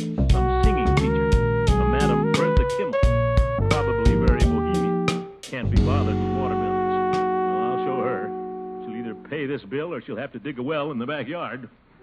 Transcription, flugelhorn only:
0, 0, Header, 1, 2, 480
1, 0, Start_track
1, 0, Key_signature, 6, "major"
1, 0, Tempo, 681818
1, 216, Time_signature, 4, 2, 24, 8
1, 7603, End_track
2, 0, Start_track
2, 0, Title_t, "Flugelhorn"
2, 0, Program_c, 0, 56
2, 232, Note_on_c, 0, 66, 82
2, 676, Note_off_c, 0, 66, 0
2, 703, Note_on_c, 0, 70, 90
2, 1184, Note_on_c, 0, 68, 91
2, 1194, Note_off_c, 0, 70, 0
2, 1578, Note_on_c, 0, 70, 78
2, 1588, Note_off_c, 0, 68, 0
2, 1662, Note_off_c, 0, 70, 0
2, 1670, Note_on_c, 0, 71, 88
2, 2026, Note_off_c, 0, 71, 0
2, 2063, Note_on_c, 0, 73, 97
2, 2507, Note_off_c, 0, 73, 0
2, 2541, Note_on_c, 0, 70, 90
2, 3027, Note_on_c, 0, 68, 74
2, 3038, Note_off_c, 0, 70, 0
2, 3117, Note_on_c, 0, 67, 80
2, 3127, Note_off_c, 0, 68, 0
2, 3827, Note_off_c, 0, 67, 0
2, 4081, Note_on_c, 0, 66, 82
2, 6524, Note_off_c, 0, 66, 0
2, 7603, End_track
0, 0, End_of_file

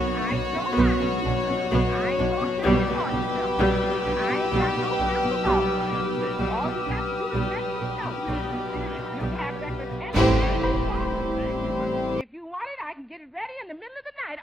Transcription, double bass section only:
0, 0, Header, 1, 2, 480
1, 0, Start_track
1, 0, Tempo, 937500
1, 1358, Time_signature, 4, 2, 24, 8
1, 6251, End_track
2, 0, Start_track
2, 0, Title_t, "Double bass section"
2, 0, Program_c, 0, 48
2, 158, Note_on_c, 0, 35, 67
2, 199, Note_off_c, 0, 35, 0
2, 397, Note_on_c, 0, 35, 97
2, 438, Note_off_c, 0, 35, 0
2, 639, Note_on_c, 0, 35, 74
2, 680, Note_off_c, 0, 35, 0
2, 879, Note_on_c, 0, 35, 91
2, 920, Note_off_c, 0, 35, 0
2, 1117, Note_on_c, 0, 35, 72
2, 1158, Note_off_c, 0, 35, 0
2, 1361, Note_on_c, 0, 35, 88
2, 1402, Note_off_c, 0, 35, 0
2, 1600, Note_on_c, 0, 35, 73
2, 1641, Note_off_c, 0, 35, 0
2, 1835, Note_on_c, 0, 35, 89
2, 1876, Note_off_c, 0, 35, 0
2, 2077, Note_on_c, 0, 35, 60
2, 2118, Note_off_c, 0, 35, 0
2, 2318, Note_on_c, 0, 35, 84
2, 2359, Note_off_c, 0, 35, 0
2, 2557, Note_on_c, 0, 35, 62
2, 2598, Note_off_c, 0, 35, 0
2, 2794, Note_on_c, 0, 35, 70
2, 2835, Note_off_c, 0, 35, 0
2, 3034, Note_on_c, 0, 35, 55
2, 3075, Note_off_c, 0, 35, 0
2, 3273, Note_on_c, 0, 35, 59
2, 3314, Note_off_c, 0, 35, 0
2, 3517, Note_on_c, 0, 35, 50
2, 3558, Note_off_c, 0, 35, 0
2, 3756, Note_on_c, 0, 35, 67
2, 3797, Note_off_c, 0, 35, 0
2, 3998, Note_on_c, 0, 35, 43
2, 4039, Note_off_c, 0, 35, 0
2, 4236, Note_on_c, 0, 35, 58
2, 4277, Note_off_c, 0, 35, 0
2, 4476, Note_on_c, 0, 35, 41
2, 4517, Note_off_c, 0, 35, 0
2, 4716, Note_on_c, 0, 35, 57
2, 4757, Note_off_c, 0, 35, 0
2, 4957, Note_on_c, 0, 35, 42
2, 4998, Note_off_c, 0, 35, 0
2, 5195, Note_on_c, 0, 33, 87
2, 6251, Note_off_c, 0, 33, 0
2, 6251, End_track
0, 0, End_of_file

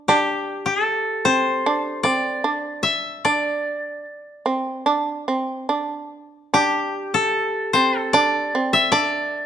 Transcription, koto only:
0, 0, Header, 1, 2, 480
1, 0, Start_track
1, 0, Tempo, 792602
1, 44, Time_signature, 4, 2, 24, 8
1, 2445, Tempo, 827586
1, 4365, Tempo, 795756
1, 5638, End_track
2, 0, Start_track
2, 0, Title_t, "Koto"
2, 0, Program_c, 0, 107
2, 50, Note_on_c, 0, 67, 62
2, 398, Note_on_c, 0, 69, 63
2, 757, Note_on_c, 0, 72, 71
2, 1232, Note_on_c, 0, 74, 64
2, 1285, Note_off_c, 0, 67, 0
2, 1551, Note_off_c, 0, 69, 0
2, 1713, Note_on_c, 0, 76, 65
2, 1796, Note_off_c, 0, 72, 0
2, 1963, Note_off_c, 0, 74, 0
2, 1966, Note_on_c, 0, 74, 62
2, 2610, Note_off_c, 0, 76, 0
2, 3385, Note_off_c, 0, 74, 0
2, 3896, Note_on_c, 0, 67, 67
2, 4245, Note_on_c, 0, 69, 65
2, 4598, Note_on_c, 0, 72, 72
2, 4754, Note_off_c, 0, 69, 0
2, 4754, Note_off_c, 0, 72, 0
2, 4754, Note_on_c, 0, 69, 72
2, 4838, Note_on_c, 0, 74, 74
2, 5108, Note_off_c, 0, 67, 0
2, 5200, Note_on_c, 0, 76, 74
2, 5309, Note_off_c, 0, 74, 0
2, 5312, Note_on_c, 0, 74, 77
2, 5632, Note_off_c, 0, 69, 0
2, 5638, Note_off_c, 0, 74, 0
2, 5638, Note_off_c, 0, 76, 0
2, 5638, End_track
0, 0, End_of_file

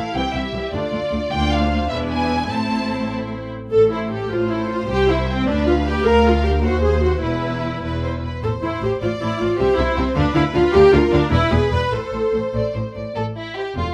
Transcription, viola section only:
0, 0, Header, 1, 2, 480
1, 0, Start_track
1, 0, Key_signature, 0, "minor"
1, 0, Tempo, 389610
1, 182, Time_signature, 6, 3, 24, 8
1, 2583, Tempo, 402955
1, 4983, Tempo, 388350
1, 8343, Tempo, 400534
1, 10263, Tempo, 385356
1, 13623, Tempo, 404040
1, 16960, End_track
2, 0, Start_track
2, 0, Title_t, "Viola section"
2, 0, Program_c, 0, 48
2, 184, Note_on_c, 0, 60, 46
2, 189, Note_on_c, 0, 52, 45
2, 403, Note_off_c, 0, 60, 0
2, 406, Note_off_c, 0, 52, 0
2, 428, Note_on_c, 0, 60, 36
2, 433, Note_on_c, 0, 52, 31
2, 521, Note_off_c, 0, 60, 0
2, 525, Note_off_c, 0, 52, 0
2, 665, Note_on_c, 0, 52, 33
2, 668, Note_on_c, 0, 55, 39
2, 759, Note_off_c, 0, 52, 0
2, 761, Note_off_c, 0, 55, 0
2, 900, Note_on_c, 0, 62, 50
2, 901, Note_on_c, 0, 57, 50
2, 1121, Note_off_c, 0, 57, 0
2, 1121, Note_off_c, 0, 62, 0
2, 1137, Note_on_c, 0, 62, 39
2, 1144, Note_on_c, 0, 57, 39
2, 1233, Note_off_c, 0, 62, 0
2, 1238, Note_off_c, 0, 57, 0
2, 1381, Note_on_c, 0, 57, 46
2, 1477, Note_off_c, 0, 57, 0
2, 1615, Note_on_c, 0, 62, 51
2, 1617, Note_on_c, 0, 58, 46
2, 2291, Note_off_c, 0, 62, 0
2, 2292, Note_off_c, 0, 58, 0
2, 2342, Note_on_c, 0, 59, 52
2, 2345, Note_on_c, 0, 62, 53
2, 3047, Note_off_c, 0, 59, 0
2, 3049, Note_off_c, 0, 62, 0
2, 3054, Note_on_c, 0, 60, 46
2, 3058, Note_on_c, 0, 57, 45
2, 4242, Note_off_c, 0, 60, 0
2, 4269, Note_off_c, 0, 57, 0
2, 4498, Note_on_c, 0, 69, 76
2, 4725, Note_off_c, 0, 69, 0
2, 4747, Note_on_c, 0, 64, 58
2, 4979, Note_off_c, 0, 64, 0
2, 4981, Note_on_c, 0, 67, 66
2, 5221, Note_off_c, 0, 67, 0
2, 5221, Note_on_c, 0, 65, 69
2, 5457, Note_on_c, 0, 64, 70
2, 5467, Note_off_c, 0, 65, 0
2, 5703, Note_on_c, 0, 65, 72
2, 5706, Note_off_c, 0, 64, 0
2, 5938, Note_on_c, 0, 67, 88
2, 5945, Note_off_c, 0, 65, 0
2, 6183, Note_off_c, 0, 67, 0
2, 6189, Note_on_c, 0, 64, 78
2, 6431, Note_on_c, 0, 60, 79
2, 6432, Note_off_c, 0, 64, 0
2, 6667, Note_off_c, 0, 60, 0
2, 6683, Note_on_c, 0, 62, 88
2, 6903, Note_on_c, 0, 65, 82
2, 6917, Note_off_c, 0, 62, 0
2, 6999, Note_off_c, 0, 65, 0
2, 7148, Note_on_c, 0, 67, 88
2, 7381, Note_off_c, 0, 67, 0
2, 7387, Note_on_c, 0, 70, 91
2, 7620, Note_on_c, 0, 65, 80
2, 7626, Note_off_c, 0, 70, 0
2, 7856, Note_on_c, 0, 67, 74
2, 7862, Note_off_c, 0, 65, 0
2, 7954, Note_off_c, 0, 67, 0
2, 8092, Note_on_c, 0, 66, 82
2, 8333, Note_off_c, 0, 66, 0
2, 8339, Note_on_c, 0, 68, 78
2, 8573, Note_off_c, 0, 68, 0
2, 8577, Note_on_c, 0, 66, 66
2, 8801, Note_on_c, 0, 64, 65
2, 8813, Note_off_c, 0, 66, 0
2, 9991, Note_off_c, 0, 64, 0
2, 10270, Note_on_c, 0, 69, 70
2, 10366, Note_off_c, 0, 69, 0
2, 10509, Note_on_c, 0, 64, 66
2, 10748, Note_off_c, 0, 64, 0
2, 10761, Note_on_c, 0, 67, 68
2, 10857, Note_off_c, 0, 67, 0
2, 11003, Note_on_c, 0, 65, 73
2, 11097, Note_off_c, 0, 65, 0
2, 11238, Note_on_c, 0, 64, 71
2, 11462, Note_on_c, 0, 65, 75
2, 11467, Note_off_c, 0, 64, 0
2, 11694, Note_on_c, 0, 67, 85
2, 11701, Note_off_c, 0, 65, 0
2, 11930, Note_on_c, 0, 64, 81
2, 11936, Note_off_c, 0, 67, 0
2, 12174, Note_off_c, 0, 64, 0
2, 12176, Note_on_c, 0, 60, 79
2, 12417, Note_off_c, 0, 60, 0
2, 12423, Note_on_c, 0, 62, 91
2, 12643, Note_on_c, 0, 64, 92
2, 12656, Note_off_c, 0, 62, 0
2, 12742, Note_off_c, 0, 64, 0
2, 12893, Note_on_c, 0, 65, 90
2, 13128, Note_on_c, 0, 67, 104
2, 13132, Note_off_c, 0, 65, 0
2, 13366, Note_on_c, 0, 65, 88
2, 13375, Note_off_c, 0, 67, 0
2, 13612, Note_on_c, 0, 62, 93
2, 13617, Note_off_c, 0, 65, 0
2, 13850, Note_on_c, 0, 64, 92
2, 13854, Note_off_c, 0, 62, 0
2, 14084, Note_on_c, 0, 68, 86
2, 14088, Note_off_c, 0, 64, 0
2, 14327, Note_on_c, 0, 71, 74
2, 14330, Note_off_c, 0, 68, 0
2, 14568, Note_off_c, 0, 71, 0
2, 14577, Note_on_c, 0, 69, 67
2, 15311, Note_off_c, 0, 69, 0
2, 16753, Note_on_c, 0, 57, 50
2, 16960, Note_off_c, 0, 57, 0
2, 16960, End_track
0, 0, End_of_file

